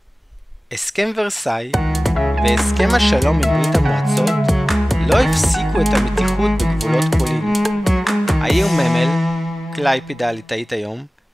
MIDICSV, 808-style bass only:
0, 0, Header, 1, 2, 480
1, 0, Start_track
1, 0, Key_signature, 4, "minor"
1, 0, Tempo, 422535
1, 1974, Time_signature, 4, 2, 24, 8
1, 12287, End_track
2, 0, Start_track
2, 0, Title_t, "808-style bass"
2, 0, Program_c, 0, 38
2, 1975, Note_on_c, 0, 37, 116
2, 2321, Note_off_c, 0, 37, 0
2, 2335, Note_on_c, 0, 37, 99
2, 3610, Note_off_c, 0, 37, 0
2, 3655, Note_on_c, 0, 37, 104
2, 4001, Note_off_c, 0, 37, 0
2, 4255, Note_on_c, 0, 49, 107
2, 4735, Note_on_c, 0, 52, 101
2, 4752, Note_off_c, 0, 49, 0
2, 4915, Note_on_c, 0, 49, 104
2, 4932, Note_off_c, 0, 52, 0
2, 5086, Note_off_c, 0, 49, 0
2, 5095, Note_on_c, 0, 49, 106
2, 5325, Note_off_c, 0, 49, 0
2, 5334, Note_on_c, 0, 37, 110
2, 5565, Note_off_c, 0, 37, 0
2, 5575, Note_on_c, 0, 37, 104
2, 5806, Note_off_c, 0, 37, 0
2, 5815, Note_on_c, 0, 32, 109
2, 6055, Note_on_c, 0, 44, 97
2, 6072, Note_off_c, 0, 32, 0
2, 6169, Note_off_c, 0, 44, 0
2, 6174, Note_on_c, 0, 32, 110
2, 6895, Note_on_c, 0, 30, 102
2, 6912, Note_off_c, 0, 32, 0
2, 7195, Note_on_c, 0, 32, 99
2, 7212, Note_off_c, 0, 30, 0
2, 7480, Note_off_c, 0, 32, 0
2, 7495, Note_on_c, 0, 32, 104
2, 7725, Note_off_c, 0, 32, 0
2, 12287, End_track
0, 0, End_of_file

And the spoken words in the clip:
הסכם ורסאי והסכם השלום עם ברית המועצות לא הפסיקו את המתיחות בגבולות פולין. העיר ממל, קלייפידה הליטאית היום,